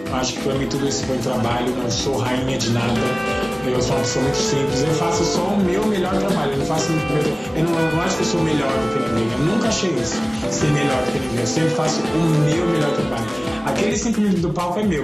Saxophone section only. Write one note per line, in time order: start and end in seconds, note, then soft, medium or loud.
2.95 3.88 B3 medium
2.95 3.88 C4 medium
2.95 3.70 G4 loud
3.91 4.31 D#4 medium
3.91 4.31 F#4 medium
3.91 4.27 B4 loud
4.32 4.84 D#4 medium
4.32 4.84 F#4 medium
4.32 4.70 A4 loud
4.69 4.87 B4 loud
4.86 5.35 D4 medium
4.86 5.78 F4 medium
4.86 5.34 A4 loud
5.36 6.27 B3 medium
5.36 6.27 D4 medium
5.36 6.13 G4 medium
6.79 7.70 B3 medium
6.79 7.70 C4 medium
6.79 7.52 G4 loud
7.75 8.66 G4 medium
7.75 8.11 B4 loud
8.13 8.66 C4 medium
8.13 8.52 A4 loud
8.52 8.69 B4 loud
8.69 9.17 C4 medium
8.69 9.16 F#4 medium
8.69 9.14 A4 loud
9.17 10.09 A3 medium
9.17 10.09 C4 medium
9.17 9.95 F#4 medium
10.61 11.53 B3 medium
10.61 11.53 C4 medium
10.61 11.35 G4 loud
11.57 11.96 E4 medium
11.57 12.48 G4 medium
11.57 11.93 B4 loud
11.97 12.49 C4 medium
11.97 12.49 E4 medium
11.97 12.35 A4 loud
12.37 12.53 B4 loud
12.53 12.99 C4 medium
12.53 13.00 F#4 medium
12.53 13.01 A4 loud
13.00 13.91 A3 medium
13.00 13.91 C4 medium
13.00 13.74 F#4 medium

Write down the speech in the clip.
Eu acho que pra mim tudo isso foi um trabalho. Não sou rainha de nada. Eu sou uma pessoa muito simples. Eu faço só o meu melhor trabalho. Eu não faço. Meu, eu não, não acho que eu sou melhor do que ninguém. Eu nunca achei isso. Ser melhor do que ninguém. Eu sempre faço o meu melhor trabalho. Aqueles cinco minutos do palco é meu.